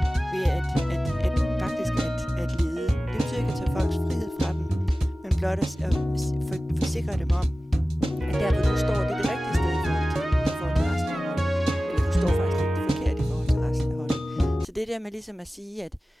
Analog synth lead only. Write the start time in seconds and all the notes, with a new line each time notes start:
Already playing: F#5
0.17 G#5
0.48 F#5
0.69 F#5
0.77 E5
1.09 D#5
8.34 C#5
8.53 D#5
9.11 F#5
9.24 G#5
9.54 A#5
9.83 G#5
10.16 D#5
10.76 F5
11.20 D#5
11.38 C#5